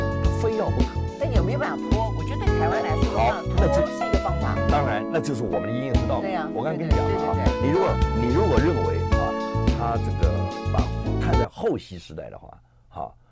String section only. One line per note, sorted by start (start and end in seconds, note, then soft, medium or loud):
0.00 1.33 A4 medium
0.00 1.33 A5 loud
1.37 2.45 B4 medium
1.37 2.45 B5 medium
2.48 3.56 C#5 medium
2.48 3.56 C#6 loud
3.58 4.40 B4 medium
3.58 4.40 B5 medium
4.41 4.68 A4 medium
4.41 4.68 A5 medium
4.69 4.88 A4 loud
4.69 4.88 A5 loud
5.94 6.13 G#4 loud
5.94 6.13 G#5 medium
6.91 9.91 A4 medium
6.91 9.91 A5 loud
9.96 11.04 G#4 medium
9.96 11.04 G#5 loud
11.07 11.45 F#4 medium
11.07 11.45 F#5 loud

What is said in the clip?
他非要不可。但有没有办法拖？我觉得对台湾来说的话，好，拖是一个方法。当然，那就是我们的因应之道嘛。对呀，我刚才跟你讲嘛，对对对，你如果你如果认为哈，他这个把看在后习时代的话，哈。